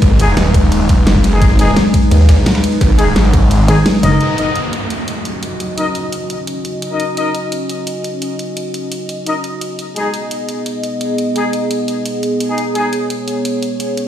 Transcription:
0.00 0.36 G#1 loud
0.00 4.17 G#3 medium
0.00 4.17 D#4 medium
0.00 4.17 B4 medium
0.00 kick loud
0.00 closed hi-hat medium
0.00 ride medium
0.11 cross-stick soft
0.19 0.27 G#3 medium
0.19 0.27 D#4 medium
0.19 0.27 G#4 loud
0.19 closed hi-hat medium
0.19 ride medium
0.37 0.88 D#1 loud
0.37 snare loud
0.37 closed hi-hat medium
0.37 ride medium
0.46 ride soft
0.54 kick loud
0.54 cross-stick soft
0.54 closed hi-hat medium
0.54 ride medium
0.63 snare medium
0.72 closed hi-hat medium
0.72 ride medium
0.89 1.05 D#1 medium
0.89 kick loud
0.89 snare medium
0.89 closed hi-hat loud
0.89 ride medium
1.07 1.40 F#1 loud
1.07 snare loud
1.07 closed hi-hat medium
1.07 ride medium
1.15 kick medium
1.15 snare soft
1.24 snare soft
1.24 closed hi-hat loud
1.24 ride medium
1.33 1.46 G#3 medium
1.33 1.46 D#4 medium
1.33 1.46 G#4 medium
1.33 cross-stick medium
1.42 1.75 G#1 loud
1.42 kick loud
1.42 closed hi-hat medium
1.42 ride medium
1.50 ride soft
1.59 1.72 G#3 loud
1.59 1.72 D#4 medium
1.59 1.72 G#4 loud
1.59 snare soft
1.59 closed hi-hat loud
1.59 ride medium
1.76 snare loud
1.76 closed hi-hat medium
1.76 ride medium
1.94 kick loud
1.94 closed hi-hat loud
1.94 ride medium
2.03 ride soft
2.11 2.45 D#2 loud
2.11 cross-stick soft
2.11 snare soft
2.11 closed hi-hat medium
2.11 ride medium
2.29 kick medium
2.29 snare loud
2.29 closed hi-hat loud
2.29 ride medium
2.46 snare loud
2.46 closed hi-hat medium
2.46 ride medium
2.55 snare loud
2.55 ride medium
2.64 closed hi-hat loud
2.64 ride medium
2.72 ride soft
2.81 3.15 G#1 loud
2.81 kick loud
2.81 closed hi-hat medium
2.81 ride medium
2.90 cross-stick soft
2.99 3.07 G#3 loud
2.99 3.07 D#4 medium
2.99 3.07 G#4 loud
2.99 cross-stick soft
2.99 closed hi-hat loud
2.99 ride medium
3.16 3.67 G#1 loud
3.16 snare loud
3.16 closed hi-hat medium
3.16 ride medium
3.25 ride soft
3.33 kick loud
3.33 cross-stick medium
3.33 closed hi-hat loud
3.33 ride medium
3.42 snare soft
3.51 closed hi-hat medium
3.51 ride medium
3.68 3.84 G#1 loud
3.68 3.76 G#3 medium
3.68 3.76 D#4 medium
3.68 3.76 G#4 loud
3.68 snare medium
3.68 closed hi-hat loud
3.68 ride medium
3.86 snare loud
3.86 closed hi-hat medium
3.86 ride medium
3.95 ride soft
4.03 4.19 F#1 loud
4.03 4.36 D#4 loud
4.03 4.36 A#4 medium
4.03 4.36 D#5 loud
4.03 snare soft
4.03 closed hi-hat loud
4.03 ride medium
4.12 cross-stick medium
4.12 snare soft
4.21 9.75 C#4 medium
4.21 9.75 F#4 medium
4.21 9.75 D#5 medium
4.21 closed hi-hat medium
4.21 downlifter medium
4.38 4.51 D#4 medium
4.38 4.51 A#4 medium
4.38 4.51 D#5 loud
4.38 closed hi-hat medium
4.56 closed hi-hat medium
4.73 closed hi-hat medium
4.90 closed hi-hat medium
5.08 closed hi-hat medium
5.25 closed hi-hat medium
5.43 closed hi-hat loud
5.60 closed hi-hat medium
5.78 5.86 D#4 medium
5.78 5.86 A#4 medium
5.78 5.86 D#5 medium
5.78 closed hi-hat medium
5.95 closed hi-hat medium
6.12 closed hi-hat medium
6.30 closed hi-hat medium
6.47 closed hi-hat medium
6.65 closed hi-hat medium
6.82 closed hi-hat medium
6.91 7.04 D#4 medium
6.91 7.04 A#4 medium
6.91 7.04 D#5 medium
7.00 closed hi-hat medium
7.17 7.30 D#4 medium
7.17 7.30 A#4 medium
7.17 7.30 D#5 loud
7.17 closed hi-hat medium
7.35 closed hi-hat medium
7.52 closed hi-hat medium
7.69 closed hi-hat medium
7.87 closed hi-hat medium
8.04 closed hi-hat medium
8.22 closed hi-hat medium
8.39 closed hi-hat medium
8.57 closed hi-hat medium
8.74 closed hi-hat medium
8.92 closed hi-hat medium
9.09 closed hi-hat medium
9.26 9.34 D#4 medium
9.26 9.34 A#4 medium
9.26 9.34 D#5 medium
9.26 closed hi-hat medium
9.44 closed hi-hat medium
9.61 closed hi-hat medium
9.79 14.07 B3 medium
9.79 14.07 G#4 medium
9.79 12.55 D#5 medium
9.79 closed hi-hat medium
9.96 10.09 G#3 medium
9.96 10.09 D#4 medium
9.96 10.09 G#4 loud
9.96 closed hi-hat medium
10.14 closed hi-hat medium
10.31 closed hi-hat medium
10.49 closed hi-hat medium
10.66 closed hi-hat medium
10.83 closed hi-hat medium
11.01 closed hi-hat medium
11.18 closed hi-hat medium
11.36 11.44 G#3 medium
11.36 11.44 D#4 medium
11.36 11.44 G#4 loud
11.36 closed hi-hat medium
11.53 closed hi-hat medium
11.71 closed hi-hat medium
11.88 closed hi-hat medium
12.06 closed hi-hat medium
12.23 closed hi-hat medium
12.40 closed hi-hat medium
12.49 12.62 G#3 medium
12.49 12.62 D#4 medium
12.49 12.62 G#4 medium
12.58 14.07 C#5 medium
12.58 closed hi-hat medium
12.75 12.88 G#3 medium
12.75 12.88 D#4 medium
12.75 12.88 G#4 loud
12.75 closed hi-hat medium
12.93 closed hi-hat medium
13.10 closed hi-hat medium
13.28 closed hi-hat medium
13.45 closed hi-hat loud
13.63 closed hi-hat medium
13.80 closed hi-hat medium
13.97 closed hi-hat medium

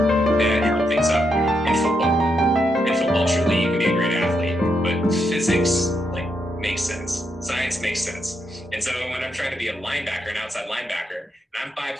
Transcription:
0.00 0.27 D2 medium
0.00 0.10 D5 medium
0.09 0.27 C5 medium
0.26 0.60 A3 soft
0.26 0.60 D4 soft
0.26 0.61 F4 soft
0.26 0.42 D5 medium
0.43 0.62 D5 medium
0.62 0.95 A3 soft
0.62 0.95 D4 soft
0.62 0.95 F4 soft
0.62 0.80 F5 medium
0.80 0.97 D5 medium
0.97 1.32 D#2 medium
0.97 1.15 D#5 medium
1.14 1.32 F5 medium
1.31 1.65 G3 soft
1.31 1.66 A#3 soft
1.31 1.66 D#4 soft
1.31 1.50 G5 medium
1.48 1.67 A5 medium
1.67 2.00 G3 soft
1.67 2.01 A#3 soft
1.67 2.01 D#4 soft
1.67 1.86 A#5 medium
1.85 2.03 C6 medium
2.03 2.38 E2 medium
2.03 2.20 G5 medium
2.20 2.38 A#5 medium
2.38 2.72 G3 soft
2.38 2.72 A#3 soft
2.38 2.73 C4 soft
2.38 2.57 G5 medium
2.56 2.74 E5 medium
2.75 3.08 G3 soft
2.75 3.08 A#3 soft
2.75 3.08 C4 soft
2.75 2.93 C5 medium
2.90 3.09 E5 medium
3.08 3.45 F2 medium
3.08 3.27 D5 medium
3.26 3.45 D#5 medium
3.46 3.80 F3 soft
3.46 3.81 A#3 soft
3.46 3.81 D4 soft
3.46 3.65 D5 medium
3.64 3.83 A#4 medium
3.85 4.20 F3 soft
3.85 4.20 A#3 soft
3.85 4.20 D4 soft
3.85 4.03 C5 medium
4.03 4.22 A#4 medium
4.22 4.60 F2 soft
4.22 4.61 D5 medium
4.59 5.00 F3 soft
4.59 5.00 A3 soft
4.59 5.00 D#4 soft
4.59 5.03 C5 medium
5.03 5.45 F3 soft
5.03 5.45 A3 soft
5.03 5.45 D#4 soft
5.03 5.48 A4 soft
5.47 9.57 A#1 soft
5.47 9.56 F2 soft
5.47 9.57 F3 soft
5.47 9.57 A#3 soft
5.47 9.57 D4 soft
5.47 9.57 F4 soft
5.47 9.56 A#4 soft

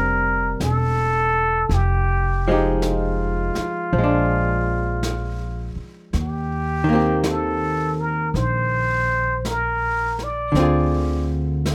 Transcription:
0.00 0.55 F1 medium
0.00 1.71 G3 soft
0.00 1.72 C4 soft
0.00 1.73 D4 soft
0.00 0.61 A#4 medium
0.60 1.67 E1 medium
0.60 1.75 A4 loud
0.60 brush sweep soft
0.60 snare soft
0.60 hi-hat pedal soft
1.69 3.51 F1 medium
1.69 brush sweep soft
1.69 snare soft
1.74 2.65 G4 medium
2.48 3.92 F3 soft
2.48 3.93 G#3 soft
2.48 3.95 D#4 soft
2.52 3.95 G4 medium
2.82 5.74 F4 medium
2.82 brush sweep soft
2.82 snare soft
2.82 hi-hat pedal medium
3.55 muted upright bass stroke soft
3.55 snare soft
3.93 5.73 A#1 medium
3.93 6.14 F3 soft
3.93 brush sweep soft
3.98 6.16 G#3 soft
4.04 6.19 D4 medium
5.03 brush sweep soft
5.03 snare soft
5.03 hi-hat pedal soft
5.76 muted upright bass stroke soft
6.13 8.30 D#2 medium
6.13 brush sweep soft
6.13 snare soft
6.19 7.31 G4 medium
6.84 10.53 D#3 medium
6.89 10.55 A#3 medium
6.89 10.55 C4 medium
6.95 10.59 G4 medium
7.24 brush sweep soft
7.24 snare soft
7.24 hi-hat pedal soft
7.29 8.02 A4 medium
8.01 8.37 A#4 medium
8.34 10.51 A#1 medium
8.34 9.48 C5 medium
8.34 brush sweep soft
8.34 snare soft
9.45 10.25 A#4 loud
9.45 brush sweep soft
9.45 snare soft
9.45 hi-hat pedal medium
10.19 snare soft
10.23 11.32 D5 medium
10.52 11.74 D2 medium
10.52 11.74 D3 soft
10.52 brush sweep soft
10.52 snare soft
10.56 11.74 C4 soft
10.56 11.74 F4 medium
10.62 11.74 G#4 medium
11.65 brush sweep soft
11.65 snare soft
11.65 hi-hat pedal soft

